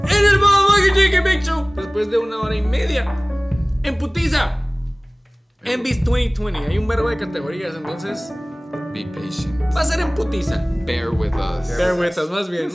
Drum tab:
CC |x---------------|----------------|----------------|----------------|
HH |x--xx-x-x-x---x-|x--xx-x-x-xx--o-|x--xx-x-x-x---x-|x--xx-x-x-xx----|
CP |--------x-------|------------x---|--------x-------|------------x---|
SD |----------------|----r-----------|----------------|----rr----------|
BD |o-----o---------|------o---------|o-----o---------|------oo-----o--|

CC |----------------|----------------|----------------|
HH |x--xx-x-x-x---x-|x--xx-x-x-xx--o-|x--xx-x-x-x---x-|
CP |--------x-------|------------x---|--------x-------|
SD |----------------|----r-----------|----------------|
BD |----------------|------o---------|o-----o---------|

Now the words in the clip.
el Big Show después de una hora y media. En putiza. Envies 2020. Hay un verbo de categorías, entonces Be patient. va a ser en putiza. Bear with us. Bear with us, más bien.